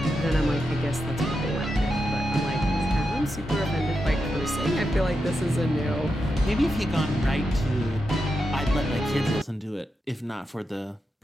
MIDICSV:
0, 0, Header, 1, 5, 480
1, 0, Start_track
1, 0, Tempo, 576369
1, 1472, Time_signature, 4, 2, 24, 8
1, 7842, End_track
2, 0, Start_track
2, 0, Title_t, "Lead electric guitar"
2, 0, Program_c, 0, 29
2, 0, Note_on_c, 0, 73, 86
2, 480, Note_off_c, 0, 73, 0
2, 995, Note_on_c, 0, 68, 91
2, 1110, Note_off_c, 0, 68, 0
2, 1119, Note_on_c, 0, 71, 87
2, 1229, Note_on_c, 0, 73, 89
2, 1232, Note_off_c, 0, 71, 0
2, 1355, Note_off_c, 0, 73, 0
2, 1355, Note_on_c, 0, 76, 83
2, 1470, Note_off_c, 0, 76, 0
2, 1470, Note_on_c, 0, 78, 85
2, 1587, Note_off_c, 0, 78, 0
2, 1592, Note_on_c, 0, 80, 77
2, 1701, Note_off_c, 0, 80, 0
2, 1711, Note_on_c, 0, 80, 100
2, 2642, Note_off_c, 0, 80, 0
2, 2913, Note_on_c, 0, 83, 90
2, 3028, Note_off_c, 0, 83, 0
2, 3047, Note_on_c, 0, 79, 93
2, 3164, Note_off_c, 0, 79, 0
2, 3164, Note_on_c, 0, 78, 91
2, 3292, Note_off_c, 0, 78, 0
2, 3292, Note_on_c, 0, 76, 94
2, 3397, Note_on_c, 0, 73, 88
2, 3398, Note_off_c, 0, 76, 0
2, 3526, Note_off_c, 0, 73, 0
2, 3526, Note_on_c, 0, 71, 85
2, 3653, Note_off_c, 0, 71, 0
2, 3653, Note_on_c, 0, 68, 83
2, 3873, Note_on_c, 0, 64, 92
2, 3874, Note_off_c, 0, 68, 0
2, 4104, Note_off_c, 0, 64, 0
2, 6748, Note_on_c, 0, 83, 93
2, 6865, Note_off_c, 0, 83, 0
2, 6884, Note_on_c, 0, 79, 87
2, 6990, Note_off_c, 0, 79, 0
2, 6994, Note_on_c, 0, 78, 92
2, 7117, Note_off_c, 0, 78, 0
2, 7117, Note_on_c, 0, 76, 88
2, 7229, Note_off_c, 0, 76, 0
2, 7251, Note_on_c, 0, 73, 97
2, 7356, Note_off_c, 0, 73, 0
2, 7357, Note_on_c, 0, 71, 85
2, 7488, Note_off_c, 0, 71, 0
2, 7488, Note_on_c, 0, 68, 90
2, 7709, Note_off_c, 0, 68, 0
2, 7719, Note_on_c, 0, 68, 94
2, 7842, Note_off_c, 0, 68, 0
2, 7842, End_track
3, 0, Start_track
3, 0, Title_t, "Distorted electric guitar"
3, 0, Program_c, 1, 30
3, 0, Note_on_c, 1, 37, 93
3, 0, Note_on_c, 1, 44, 103
3, 0, Note_on_c, 1, 49, 106
3, 257, Note_off_c, 1, 37, 0
3, 259, Note_off_c, 1, 44, 0
3, 260, Note_off_c, 1, 49, 0
3, 269, Note_on_c, 1, 40, 86
3, 269, Note_on_c, 1, 47, 99
3, 273, Note_on_c, 1, 52, 99
3, 980, Note_off_c, 1, 40, 0
3, 983, Note_on_c, 1, 37, 93
3, 984, Note_off_c, 1, 47, 0
3, 985, Note_off_c, 1, 52, 0
3, 991, Note_on_c, 1, 44, 91
3, 994, Note_on_c, 1, 49, 99
3, 1452, Note_off_c, 1, 37, 0
3, 1456, Note_off_c, 1, 44, 0
3, 1461, Note_off_c, 1, 49, 0
3, 1462, Note_on_c, 1, 37, 97
3, 1466, Note_on_c, 1, 44, 99
3, 1471, Note_on_c, 1, 49, 108
3, 2179, Note_off_c, 1, 37, 0
3, 2182, Note_off_c, 1, 44, 0
3, 2182, Note_off_c, 1, 49, 0
3, 2186, Note_on_c, 1, 42, 98
3, 2192, Note_on_c, 1, 49, 98
3, 2194, Note_on_c, 1, 54, 107
3, 2420, Note_off_c, 1, 42, 0
3, 2420, Note_off_c, 1, 49, 0
3, 2423, Note_on_c, 1, 37, 70
3, 2423, Note_on_c, 1, 44, 84
3, 2425, Note_off_c, 1, 54, 0
3, 2619, Note_off_c, 1, 37, 0
3, 2619, Note_off_c, 1, 44, 0
3, 2665, Note_on_c, 1, 37, 68
3, 2671, Note_on_c, 1, 44, 75
3, 2860, Note_off_c, 1, 37, 0
3, 2863, Note_off_c, 1, 44, 0
3, 2908, Note_on_c, 1, 43, 98
3, 2914, Note_on_c, 1, 50, 94
3, 2916, Note_on_c, 1, 55, 107
3, 3382, Note_off_c, 1, 43, 0
3, 3385, Note_off_c, 1, 50, 0
3, 3385, Note_off_c, 1, 55, 0
3, 3390, Note_on_c, 1, 37, 95
3, 3395, Note_on_c, 1, 44, 97
3, 3397, Note_on_c, 1, 49, 104
3, 4102, Note_off_c, 1, 37, 0
3, 4105, Note_off_c, 1, 44, 0
3, 4106, Note_off_c, 1, 49, 0
3, 4113, Note_on_c, 1, 40, 86
3, 4113, Note_on_c, 1, 47, 99
3, 4118, Note_on_c, 1, 52, 111
3, 4823, Note_off_c, 1, 40, 0
3, 4823, Note_off_c, 1, 47, 0
3, 4826, Note_off_c, 1, 52, 0
3, 4826, Note_on_c, 1, 37, 96
3, 4831, Note_on_c, 1, 44, 95
3, 4832, Note_on_c, 1, 49, 105
3, 5295, Note_off_c, 1, 37, 0
3, 5300, Note_off_c, 1, 44, 0
3, 5301, Note_off_c, 1, 49, 0
3, 5305, Note_on_c, 1, 37, 99
3, 5310, Note_on_c, 1, 44, 106
3, 5311, Note_on_c, 1, 49, 102
3, 6009, Note_off_c, 1, 49, 0
3, 6012, Note_off_c, 1, 37, 0
3, 6016, Note_off_c, 1, 44, 0
3, 6016, Note_on_c, 1, 42, 88
3, 6019, Note_on_c, 1, 49, 96
3, 6025, Note_on_c, 1, 54, 103
3, 6255, Note_off_c, 1, 42, 0
3, 6257, Note_off_c, 1, 49, 0
3, 6260, Note_off_c, 1, 54, 0
3, 6261, Note_on_c, 1, 37, 74
3, 6263, Note_on_c, 1, 44, 78
3, 6457, Note_off_c, 1, 37, 0
3, 6458, Note_off_c, 1, 44, 0
3, 6502, Note_on_c, 1, 44, 70
3, 6503, Note_on_c, 1, 37, 62
3, 6697, Note_off_c, 1, 37, 0
3, 6697, Note_off_c, 1, 44, 0
3, 6738, Note_on_c, 1, 43, 94
3, 6743, Note_on_c, 1, 50, 103
3, 6746, Note_on_c, 1, 55, 105
3, 7211, Note_off_c, 1, 43, 0
3, 7215, Note_on_c, 1, 37, 100
3, 7217, Note_off_c, 1, 50, 0
3, 7220, Note_off_c, 1, 55, 0
3, 7220, Note_on_c, 1, 44, 101
3, 7224, Note_on_c, 1, 49, 105
3, 7842, Note_off_c, 1, 37, 0
3, 7842, Note_off_c, 1, 44, 0
3, 7842, Note_off_c, 1, 49, 0
3, 7842, End_track
4, 0, Start_track
4, 0, Title_t, "Fingered electric bass"
4, 0, Program_c, 2, 33
4, 0, Note_on_c, 2, 25, 92
4, 234, Note_off_c, 2, 25, 0
4, 263, Note_on_c, 2, 28, 94
4, 954, Note_off_c, 2, 28, 0
4, 979, Note_on_c, 2, 25, 97
4, 1432, Note_off_c, 2, 25, 0
4, 1463, Note_on_c, 2, 25, 93
4, 2154, Note_off_c, 2, 25, 0
4, 2183, Note_on_c, 2, 30, 99
4, 2410, Note_off_c, 2, 30, 0
4, 2421, Note_on_c, 2, 25, 83
4, 2649, Note_off_c, 2, 25, 0
4, 2671, Note_on_c, 2, 25, 83
4, 2894, Note_off_c, 2, 25, 0
4, 2909, Note_on_c, 2, 31, 102
4, 3356, Note_off_c, 2, 31, 0
4, 3384, Note_on_c, 2, 25, 89
4, 4073, Note_off_c, 2, 25, 0
4, 4101, Note_on_c, 2, 28, 98
4, 4792, Note_off_c, 2, 28, 0
4, 4826, Note_on_c, 2, 25, 98
4, 5274, Note_off_c, 2, 25, 0
4, 5303, Note_on_c, 2, 25, 87
4, 5992, Note_off_c, 2, 25, 0
4, 6019, Note_on_c, 2, 30, 97
4, 6246, Note_off_c, 2, 30, 0
4, 6259, Note_on_c, 2, 25, 84
4, 6486, Note_off_c, 2, 25, 0
4, 6500, Note_on_c, 2, 25, 82
4, 6727, Note_off_c, 2, 25, 0
4, 6740, Note_on_c, 2, 31, 105
4, 7190, Note_off_c, 2, 31, 0
4, 7218, Note_on_c, 2, 25, 93
4, 7842, Note_off_c, 2, 25, 0
4, 7842, End_track
5, 0, Start_track
5, 0, Title_t, "Drums"
5, 26, Note_on_c, 9, 49, 61
5, 42, Note_on_c, 9, 38, 116
5, 109, Note_off_c, 9, 49, 0
5, 126, Note_off_c, 9, 38, 0
5, 264, Note_on_c, 9, 36, 107
5, 265, Note_on_c, 9, 49, 95
5, 347, Note_off_c, 9, 36, 0
5, 349, Note_off_c, 9, 49, 0
5, 499, Note_on_c, 9, 49, 65
5, 582, Note_off_c, 9, 49, 0
5, 980, Note_on_c, 9, 49, 60
5, 997, Note_on_c, 9, 38, 108
5, 1063, Note_off_c, 9, 49, 0
5, 1080, Note_off_c, 9, 38, 0
5, 1464, Note_on_c, 9, 36, 112
5, 1464, Note_on_c, 9, 49, 67
5, 1547, Note_off_c, 9, 36, 0
5, 1547, Note_off_c, 9, 49, 0
5, 1600, Note_on_c, 9, 38, 34
5, 1684, Note_off_c, 9, 38, 0
5, 1946, Note_on_c, 9, 49, 68
5, 1963, Note_on_c, 9, 38, 118
5, 2029, Note_off_c, 9, 49, 0
5, 2046, Note_off_c, 9, 38, 0
5, 2185, Note_on_c, 9, 36, 102
5, 2268, Note_off_c, 9, 36, 0
5, 2322, Note_on_c, 9, 38, 34
5, 2405, Note_off_c, 9, 38, 0
5, 2420, Note_on_c, 9, 49, 68
5, 2424, Note_on_c, 9, 36, 93
5, 2503, Note_off_c, 9, 49, 0
5, 2507, Note_off_c, 9, 36, 0
5, 2904, Note_on_c, 9, 49, 60
5, 2921, Note_on_c, 9, 38, 109
5, 2988, Note_off_c, 9, 49, 0
5, 3004, Note_off_c, 9, 38, 0
5, 3384, Note_on_c, 9, 36, 117
5, 3386, Note_on_c, 9, 49, 63
5, 3467, Note_off_c, 9, 36, 0
5, 3469, Note_off_c, 9, 49, 0
5, 3522, Note_on_c, 9, 38, 34
5, 3606, Note_off_c, 9, 38, 0
5, 3861, Note_on_c, 9, 49, 58
5, 3878, Note_on_c, 9, 38, 118
5, 3944, Note_off_c, 9, 49, 0
5, 3961, Note_off_c, 9, 38, 0
5, 4104, Note_on_c, 9, 36, 104
5, 4187, Note_off_c, 9, 36, 0
5, 4243, Note_on_c, 9, 38, 34
5, 4326, Note_off_c, 9, 38, 0
5, 4364, Note_on_c, 9, 38, 65
5, 4448, Note_off_c, 9, 38, 0
5, 4578, Note_on_c, 9, 48, 77
5, 4661, Note_off_c, 9, 48, 0
5, 4698, Note_on_c, 9, 48, 68
5, 4781, Note_off_c, 9, 48, 0
5, 4822, Note_on_c, 9, 47, 89
5, 4906, Note_off_c, 9, 47, 0
5, 5059, Note_on_c, 9, 43, 97
5, 5142, Note_off_c, 9, 43, 0
5, 5185, Note_on_c, 9, 43, 91
5, 5268, Note_off_c, 9, 43, 0
5, 5300, Note_on_c, 9, 49, 70
5, 5300, Note_on_c, 9, 55, 92
5, 5303, Note_on_c, 9, 36, 111
5, 5384, Note_off_c, 9, 49, 0
5, 5384, Note_off_c, 9, 55, 0
5, 5386, Note_off_c, 9, 36, 0
5, 5783, Note_on_c, 9, 49, 64
5, 5800, Note_on_c, 9, 38, 113
5, 5866, Note_off_c, 9, 49, 0
5, 5883, Note_off_c, 9, 38, 0
5, 6020, Note_on_c, 9, 36, 101
5, 6104, Note_off_c, 9, 36, 0
5, 6254, Note_on_c, 9, 49, 65
5, 6258, Note_on_c, 9, 36, 98
5, 6338, Note_off_c, 9, 49, 0
5, 6341, Note_off_c, 9, 36, 0
5, 6737, Note_on_c, 9, 49, 59
5, 6754, Note_on_c, 9, 38, 113
5, 6821, Note_off_c, 9, 49, 0
5, 6837, Note_off_c, 9, 38, 0
5, 7216, Note_on_c, 9, 49, 65
5, 7218, Note_on_c, 9, 36, 119
5, 7299, Note_off_c, 9, 49, 0
5, 7301, Note_off_c, 9, 36, 0
5, 7353, Note_on_c, 9, 38, 33
5, 7436, Note_off_c, 9, 38, 0
5, 7703, Note_on_c, 9, 49, 62
5, 7720, Note_on_c, 9, 38, 125
5, 7787, Note_off_c, 9, 49, 0
5, 7803, Note_off_c, 9, 38, 0
5, 7842, End_track
0, 0, End_of_file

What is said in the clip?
Then I'm like, I guess that's what they went with. But I'm like, is Adam super offended by cursing? I feel like this is a new. Maybe if he'd gone right to, I'd let my kids listen to it if not for the mm.